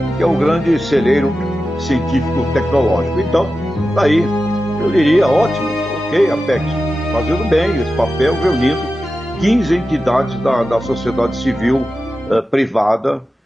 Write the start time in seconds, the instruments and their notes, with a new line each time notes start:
Already playing: double bass section C2, grand piano C2 G2 G3 G4 E5, harp C3 G3 C4 G4 C5, french horn section G4 C5, cor anglais E5, flute section G5
0.00 harp E4, grand piano C5
0.07 cello section A#3, viola section A#4, clarinet A#4, violin section A#5
0.23 cello section G3, grand piano G4, clarinet G4, viola section G4, harp C5, violin section G5
0.43 cello section G#3, viola section G#4, clarinet G#4, violin section G#5
0.48 harp E4, grand piano E5
0.60 cello section A#3, viola section A#4, clarinet A#4, violin section A#5
0.71 harp C4, grand piano C5
0.94 grand piano E2, harp E2, double bass section E2, cello section G#3, viola section G#4, french horn section G#4 B4, clarinet G#4, cor anglais B4, violin section G#5, flute section G#5
1.18 grand piano G#3, harp G#3
1.30 cello section F#3, clarinet F#4, viola section F#4, violin section F#5
1.42 harp E4, grand piano B4
1.65 cello section E3, clarinet E4, viola section E4, grand piano G#4, harp B4, violin section E5
1.89 harp E4, grand piano E5
2.12 harp B2, grand piano B4
2.36 grand piano B2
2.59 harp B2, grand piano G#3
2.82 harp E4, grand piano B4
3.06 grand piano G#4, harp B4
3.22 cello section D#3, clarinet D#4, viola section D#4, violin section D#5
3.28 harp E4, grand piano E5
3.40 cello section E3, clarinet E4, viola section E4, violin section E5
3.52 harp B2
3.57 cello section F#3, viola section F#4, clarinet F#4, violin section F#5
3.74 double bass section G#1, harp G#2, grand piano G#2, timpani G#2, cello section G#3, clarinet G#4, viola section G#4, french horn section C5, cor anglais C5, violin section G#5, flute section G#5
3.98 harp G#3, grand piano G#3
4.21 harp C4, grand piano C5
4.46 grand piano G#4
4.69 grand piano D#5
4.79 cello section C4, viola section C5, clarinet C5, violin section C6
4.91 harp D#3, grand piano C5
5.14 grand piano D#3, harp G#3, cello section D#4, cor anglais C5, viola section D#5, clarinet D#5, flute section G#5, violin section D#6
5.38 harp D#3, grand piano G#3
5.61 grand piano C5
5.85 grand piano G#4, harp C5
6.09 grand piano D#5
6.19 cello section D4, viola section D5, clarinet D5, violin section D6
6.31 harp D#3, grand piano C5
6.54 double bass section D#2, grand piano D#2, harp D#3, timpani D#3, cello section D#4, french horn section F4 A#4, viola section D#5, clarinet D#5, cor anglais F5, flute section G5, violin section D#6
6.79 harp G3, grand piano G3
7.02 harp F4, grand piano D#5
7.26 grand piano G4, harp D#5
7.50 harp F4, grand piano F5
7.60 cello section F4, viola section F5, clarinet F5, violin section F6
7.72 harp D#4, grand piano D#5
7.78 cello section G#4, viola section G#5, clarinet G#5, violin section G#6
7.96 grand piano A#2, harp G3, cello section G4, cor anglais F5, viola section G5, flute section G5, clarinet G5, violin section G6
8.20 grand piano G3, harp D#4
8.43 harp F4, grand piano D#5
8.67 grand piano G4, harp D#5
8.91 harp F4, grand piano F5
9.01 cello section F4, clarinet F5, viola section F5, violin section F6
9.14 harp D#4, grand piano D#5
9.36 grand piano C2, double bass section C2, harp C3, cello section G3, french horn section E4 C5, clarinet G4, viola section G4, cor anglais E5, violin section G5, flute section G5
9.62 grand piano C4, harp C4
9.86 harp E4, grand piano E5
10.10 grand piano C5, harp E5
10.34 harp E4, grand piano E5
10.45 cello section A#3, clarinet A#4, viola section A#4, violin section A#5
10.58 harp G3, grand piano E4
10.81 grand piano G2, cello section C4, harp C4, viola section C5, clarinet C5, cor anglais E5, flute section G5, violin section C6
11.06 harp G3, grand piano C4
11.31 harp E4, grand piano E5
11.55 cello section A#3, clarinet A#4, viola section A#4, grand piano C5, harp E5, violin section A#5
11.72 cello section C4, clarinet C5, viola section C5, violin section C6
11.80 harp E4, grand piano E5
11.92 cello section D4, clarinet D5, viola section D5, violin section D6
12.05 harp G3, grand piano E4
12.11 cello section C4, viola section C5, clarinet C5, violin section C6
12.30 grand piano E2, double bass section E2, harp E3, viola section A#3, cello section A#3, french horn section G#4, clarinet A#4, cor anglais E5, violin section A#5, flute section B5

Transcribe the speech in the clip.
que é o grande celeiro científico tecnológico. Então, tá aí, eu diria, ótimo, ok, Apex, fazendo bem esse papel, reunindo 15 entidades da, da sociedade civil eh, privada,